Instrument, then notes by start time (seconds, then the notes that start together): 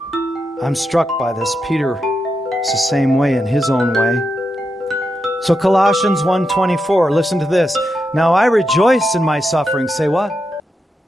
celesta
Already playing: E4 B4 E5 G5 D6
0.13 E4 E6
0.35 G5
0.57 B4
0.79 G5
0.99 E5
1.09 C6
1.20 G5
1.41 B4 B5
1.62 G5
1.83 E5
2.03 G4 A5
2.25 E5
2.45 B4
2.52 F#5
2.68 E5 G5
2.89 B4
3.09 E5
3.32 B4
3.52 E5
3.63 E6
3.74 B4
3.80 F#6
3.95 G4 G6
4.17 G5
4.37 B4
4.58 G5
4.80 B4
4.91 F#6
5.02 G5
5.24 B4 E6
5.45 G5
5.66 B4
5.86 B4 D6
5.93 E6
6.00 D6
6.06 G5
6.28 D5
6.49 G5 B5
6.70 D5
6.90 G5
7.12 D5
7.32 G5
7.54 D5
7.75 C5 E6
7.95 A5
8.16 E5
8.37 A5
8.58 E5
8.69 C6
8.79 A5
9.01 E5 A5
9.23 A5
9.45 E5
9.67 C5 F#6
9.89 A5
10.09 D5
10.30 A5
10.52 D5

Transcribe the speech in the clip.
I'm struck by this. Peter is the same way in his own way. So Colossians 1:24, listen to this. Now I rejoice in my suffering. Say what?